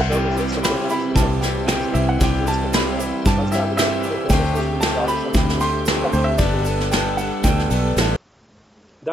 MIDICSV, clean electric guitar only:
0, 0, Header, 1, 2, 480
1, 0, Start_track
1, 0, Tempo, 524934
1, 99, Time_signature, 4, 2, 24, 8
1, 7464, End_track
2, 0, Start_track
2, 0, Title_t, "Clean electric guitar"
2, 0, Program_c, 0, 27
2, 96, Note_on_c, 0, 48, 87
2, 104, Note_on_c, 0, 52, 90
2, 106, Note_on_c, 0, 55, 91
2, 111, Note_on_c, 0, 60, 94
2, 113, Note_on_c, 0, 67, 95
2, 330, Note_off_c, 0, 67, 0
2, 334, Note_on_c, 0, 67, 76
2, 344, Note_off_c, 0, 60, 0
2, 347, Note_on_c, 0, 60, 65
2, 353, Note_off_c, 0, 55, 0
2, 356, Note_on_c, 0, 55, 58
2, 572, Note_off_c, 0, 48, 0
2, 576, Note_on_c, 0, 48, 89
2, 580, Note_off_c, 0, 55, 0
2, 582, Note_off_c, 0, 52, 0
2, 584, Note_on_c, 0, 55, 110
2, 586, Note_on_c, 0, 52, 104
2, 588, Note_off_c, 0, 60, 0
2, 592, Note_off_c, 0, 67, 0
2, 592, Note_on_c, 0, 60, 101
2, 595, Note_on_c, 0, 67, 120
2, 812, Note_off_c, 0, 67, 0
2, 815, Note_on_c, 0, 67, 72
2, 823, Note_off_c, 0, 60, 0
2, 827, Note_on_c, 0, 60, 64
2, 829, Note_off_c, 0, 55, 0
2, 833, Note_on_c, 0, 55, 55
2, 1043, Note_off_c, 0, 52, 0
2, 1047, Note_on_c, 0, 52, 86
2, 1048, Note_off_c, 0, 60, 0
2, 1049, Note_off_c, 0, 55, 0
2, 1052, Note_on_c, 0, 60, 76
2, 1053, Note_on_c, 0, 55, 86
2, 1059, Note_off_c, 0, 67, 0
2, 1062, Note_on_c, 0, 67, 87
2, 1286, Note_off_c, 0, 67, 0
2, 1290, Note_on_c, 0, 67, 65
2, 1296, Note_off_c, 0, 60, 0
2, 1300, Note_on_c, 0, 60, 64
2, 1310, Note_off_c, 0, 55, 0
2, 1313, Note_on_c, 0, 55, 65
2, 1515, Note_off_c, 0, 48, 0
2, 1515, Note_off_c, 0, 52, 0
2, 1519, Note_on_c, 0, 48, 93
2, 1526, Note_on_c, 0, 52, 100
2, 1530, Note_off_c, 0, 60, 0
2, 1531, Note_off_c, 0, 55, 0
2, 1534, Note_on_c, 0, 60, 115
2, 1535, Note_on_c, 0, 55, 107
2, 1536, Note_off_c, 0, 67, 0
2, 1540, Note_on_c, 0, 67, 104
2, 1765, Note_off_c, 0, 67, 0
2, 1769, Note_on_c, 0, 67, 82
2, 1776, Note_off_c, 0, 60, 0
2, 1780, Note_on_c, 0, 60, 70
2, 1782, Note_off_c, 0, 55, 0
2, 1785, Note_on_c, 0, 55, 58
2, 1994, Note_off_c, 0, 48, 0
2, 2002, Note_off_c, 0, 52, 0
2, 2005, Note_on_c, 0, 48, 87
2, 2010, Note_off_c, 0, 55, 0
2, 2013, Note_off_c, 0, 60, 0
2, 2013, Note_on_c, 0, 52, 99
2, 2013, Note_on_c, 0, 55, 91
2, 2016, Note_on_c, 0, 60, 94
2, 2020, Note_off_c, 0, 67, 0
2, 2024, Note_on_c, 0, 67, 103
2, 2241, Note_off_c, 0, 67, 0
2, 2244, Note_on_c, 0, 67, 79
2, 2253, Note_off_c, 0, 60, 0
2, 2257, Note_off_c, 0, 55, 0
2, 2257, Note_on_c, 0, 60, 69
2, 2261, Note_on_c, 0, 55, 67
2, 2482, Note_off_c, 0, 48, 0
2, 2488, Note_off_c, 0, 52, 0
2, 2493, Note_on_c, 0, 48, 97
2, 2499, Note_on_c, 0, 52, 93
2, 2500, Note_off_c, 0, 60, 0
2, 2503, Note_off_c, 0, 55, 0
2, 2503, Note_on_c, 0, 60, 106
2, 2506, Note_off_c, 0, 67, 0
2, 2507, Note_on_c, 0, 55, 103
2, 2510, Note_on_c, 0, 67, 120
2, 2727, Note_off_c, 0, 67, 0
2, 2731, Note_on_c, 0, 67, 70
2, 2738, Note_off_c, 0, 60, 0
2, 2742, Note_on_c, 0, 60, 65
2, 2745, Note_off_c, 0, 55, 0
2, 2749, Note_on_c, 0, 55, 60
2, 2965, Note_off_c, 0, 52, 0
2, 2976, Note_off_c, 0, 48, 0
2, 2976, Note_on_c, 0, 52, 78
2, 2978, Note_off_c, 0, 55, 0
2, 2978, Note_off_c, 0, 60, 0
2, 2981, Note_on_c, 0, 55, 83
2, 2988, Note_off_c, 0, 67, 0
2, 2989, Note_on_c, 0, 60, 84
2, 2992, Note_on_c, 0, 67, 87
2, 3204, Note_off_c, 0, 67, 0
2, 3208, Note_on_c, 0, 67, 67
2, 3210, Note_off_c, 0, 60, 0
2, 3221, Note_on_c, 0, 60, 65
2, 3226, Note_off_c, 0, 55, 0
2, 3229, Note_on_c, 0, 55, 60
2, 3437, Note_off_c, 0, 52, 0
2, 3440, Note_on_c, 0, 48, 102
2, 3447, Note_off_c, 0, 55, 0
2, 3447, Note_off_c, 0, 60, 0
2, 3448, Note_on_c, 0, 52, 99
2, 3450, Note_on_c, 0, 55, 109
2, 3458, Note_off_c, 0, 67, 0
2, 3458, Note_on_c, 0, 60, 106
2, 3461, Note_on_c, 0, 67, 112
2, 3690, Note_off_c, 0, 67, 0
2, 3694, Note_on_c, 0, 67, 80
2, 3699, Note_off_c, 0, 60, 0
2, 3709, Note_off_c, 0, 55, 0
2, 3710, Note_on_c, 0, 60, 70
2, 3712, Note_on_c, 0, 55, 61
2, 3915, Note_off_c, 0, 48, 0
2, 3919, Note_off_c, 0, 52, 0
2, 3930, Note_off_c, 0, 60, 0
2, 3940, Note_on_c, 0, 50, 84
2, 3941, Note_off_c, 0, 55, 0
2, 3944, Note_on_c, 0, 57, 91
2, 3950, Note_off_c, 0, 67, 0
2, 3953, Note_on_c, 0, 67, 83
2, 3955, Note_on_c, 0, 60, 99
2, 4173, Note_off_c, 0, 67, 0
2, 4174, Note_off_c, 0, 60, 0
2, 4177, Note_on_c, 0, 67, 71
2, 4185, Note_on_c, 0, 60, 73
2, 4188, Note_off_c, 0, 57, 0
2, 4192, Note_on_c, 0, 57, 68
2, 4399, Note_off_c, 0, 50, 0
2, 4410, Note_on_c, 0, 50, 102
2, 4411, Note_off_c, 0, 57, 0
2, 4414, Note_off_c, 0, 60, 0
2, 4415, Note_on_c, 0, 57, 92
2, 4425, Note_on_c, 0, 60, 100
2, 4430, Note_off_c, 0, 67, 0
2, 4434, Note_on_c, 0, 67, 104
2, 4660, Note_off_c, 0, 60, 0
2, 4660, Note_off_c, 0, 67, 0
2, 4663, Note_on_c, 0, 67, 67
2, 4669, Note_off_c, 0, 57, 0
2, 4671, Note_on_c, 0, 60, 61
2, 4673, Note_on_c, 0, 57, 68
2, 4882, Note_off_c, 0, 50, 0
2, 4891, Note_off_c, 0, 57, 0
2, 4893, Note_on_c, 0, 50, 75
2, 4901, Note_off_c, 0, 60, 0
2, 4902, Note_on_c, 0, 57, 83
2, 4908, Note_off_c, 0, 67, 0
2, 4911, Note_on_c, 0, 67, 82
2, 4912, Note_on_c, 0, 60, 79
2, 5126, Note_off_c, 0, 67, 0
2, 5129, Note_off_c, 0, 60, 0
2, 5130, Note_on_c, 0, 67, 70
2, 5136, Note_off_c, 0, 57, 0
2, 5140, Note_on_c, 0, 60, 59
2, 5147, Note_on_c, 0, 57, 59
2, 5369, Note_off_c, 0, 50, 0
2, 5377, Note_off_c, 0, 57, 0
2, 5380, Note_off_c, 0, 60, 0
2, 5380, Note_on_c, 0, 50, 110
2, 5388, Note_on_c, 0, 57, 112
2, 5391, Note_on_c, 0, 60, 109
2, 5398, Note_off_c, 0, 67, 0
2, 5401, Note_on_c, 0, 67, 117
2, 5619, Note_off_c, 0, 67, 0
2, 5623, Note_on_c, 0, 67, 76
2, 5625, Note_off_c, 0, 60, 0
2, 5633, Note_off_c, 0, 57, 0
2, 5636, Note_on_c, 0, 60, 61
2, 5644, Note_on_c, 0, 57, 68
2, 5843, Note_off_c, 0, 50, 0
2, 5851, Note_off_c, 0, 60, 0
2, 5855, Note_off_c, 0, 57, 0
2, 5863, Note_on_c, 0, 55, 86
2, 5871, Note_on_c, 0, 59, 93
2, 5876, Note_off_c, 0, 67, 0
2, 5876, Note_on_c, 0, 62, 87
2, 5879, Note_on_c, 0, 69, 96
2, 6084, Note_off_c, 0, 69, 0
2, 6094, Note_off_c, 0, 62, 0
2, 6095, Note_on_c, 0, 69, 81
2, 6103, Note_off_c, 0, 59, 0
2, 6105, Note_on_c, 0, 62, 72
2, 6114, Note_on_c, 0, 59, 64
2, 6320, Note_off_c, 0, 55, 0
2, 6326, Note_off_c, 0, 59, 0
2, 6331, Note_on_c, 0, 55, 104
2, 6333, Note_off_c, 0, 62, 0
2, 6337, Note_off_c, 0, 69, 0
2, 6337, Note_on_c, 0, 59, 93
2, 6344, Note_on_c, 0, 62, 100
2, 6348, Note_on_c, 0, 69, 104
2, 6572, Note_off_c, 0, 69, 0
2, 6580, Note_off_c, 0, 62, 0
2, 6583, Note_on_c, 0, 69, 68
2, 6588, Note_off_c, 0, 59, 0
2, 6591, Note_on_c, 0, 62, 65
2, 6599, Note_on_c, 0, 59, 58
2, 6804, Note_off_c, 0, 55, 0
2, 6812, Note_off_c, 0, 59, 0
2, 6814, Note_off_c, 0, 62, 0
2, 6815, Note_on_c, 0, 55, 86
2, 6823, Note_off_c, 0, 69, 0
2, 6823, Note_on_c, 0, 59, 83
2, 6825, Note_on_c, 0, 62, 82
2, 6834, Note_on_c, 0, 69, 88
2, 7039, Note_off_c, 0, 69, 0
2, 7050, Note_on_c, 0, 69, 72
2, 7051, Note_off_c, 0, 62, 0
2, 7056, Note_off_c, 0, 59, 0
2, 7062, Note_on_c, 0, 62, 62
2, 7066, Note_on_c, 0, 59, 56
2, 7290, Note_off_c, 0, 55, 0
2, 7298, Note_off_c, 0, 59, 0
2, 7298, Note_off_c, 0, 62, 0
2, 7301, Note_on_c, 0, 55, 98
2, 7309, Note_on_c, 0, 59, 106
2, 7309, Note_on_c, 0, 62, 102
2, 7313, Note_off_c, 0, 69, 0
2, 7324, Note_on_c, 0, 69, 114
2, 7464, Note_off_c, 0, 55, 0
2, 7464, Note_off_c, 0, 59, 0
2, 7464, Note_off_c, 0, 62, 0
2, 7464, Note_off_c, 0, 69, 0
2, 7464, End_track
0, 0, End_of_file